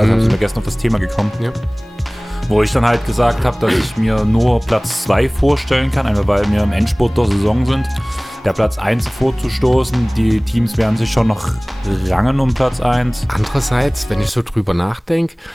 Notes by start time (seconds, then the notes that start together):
Already playing: F1 D#3 C#4 F#4
0.02 shaker
0.10 C#5
0.24 kick, shaker
0.31 clap
0.53 D#1
0.68 low bongo, shaker
0.90 shaker
0.97 C#5, kick
1.11 shaker
1.19 clap
1.33 low bongo, shaker
1.55 low bongo, shaker
1.63 F3 D#4 G#4, kick
1.77 shaker
1.99 kick, shaker
2.07 clap
2.29 F1
2.43 low bongo, shaker
2.51 G#1
2.65 shaker
2.72 kick
2.87 shaker
2.94 clap
3.08 shaker
3.31 shaker
3.38 kick
3.52 shaker
3.74 kick, shaker
3.82 clap
3.96 low bongo, shaker
4.04 F1
4.18 low bongo, shaker
4.26 C2
4.40 shaker
4.47 kick
4.62 shaker
4.70 clap
4.84 low bongo, shaker
4.91 clap
5.06 low bongo, shaker
5.13 C#2 C#3 C4 F4, kick
5.49 kick, shaker
5.57 clap
5.72 low bongo, shaker
5.79 C#2
5.93 low bongo, shaker
6.15 shaker
6.23 kick, low bongo
6.37 shaker
6.44 D#2 G#5, clap
6.58 G#5, shaker
6.67 F5
6.81 F5, low bongo, shaker
6.88 kick
7.24 kick, shaker
7.32 clap
7.46 low bongo, shaker
7.54 C#2
7.68 G#5, low bongo, shaker
7.90 shaker
7.97 C#6, kick, low bongo
8.12 shaker
8.19 clap
8.33 shaker
8.55 shaker
8.63 G#3 C4 F#4, kick
8.99 kick, shaker
9.07 clap
9.21 low bongo, shaker
9.29 G#1
9.43 low bongo, shaker
9.51 C2
9.65 shaker
9.73 kick, low bongo
9.87 shaker
9.94 clap
10.09 shaker
10.30 low bongo, shaker
10.38 G#4, kick
10.74 kick, shaker
10.82 clap
10.96 low bongo, shaker
11.04 G#1
11.18 low bongo, shaker
11.40 shaker
11.47 kick, low bongo
11.61 shaker
11.69 F#1, clap
11.84 shaker
11.91 C2, low bongo
12.05 shaker
12.13 D#1 D#3 C#4 F#4 D#5, kick
12.49 kick, shaker
12.57 clap
12.72 low bongo, shaker
12.79 D#1
12.93 low bongo, shaker
13.15 shaker
13.23 kick, low bongo
13.37 shaker
13.44 F1 G#5, clap
13.59 G#5, shaker
13.66 F#5
13.80 F#5, low bongo, shaker
13.88 kick
14.10 C#5
14.24 kick, shaker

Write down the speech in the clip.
Also mhm. sind wir gestern auf das Thema gekommen. Ja. Wo ich dann halt gesagt habe, dass ich mir nur Platz 2 vorstellen kann, einfach weil wir im Endspurt der Saison sind. Der Platz 1 vorzustoßen, die Teams werden sich schon noch rangen um Platz 1. Andererseits, wenn ich so drüber nachdenke,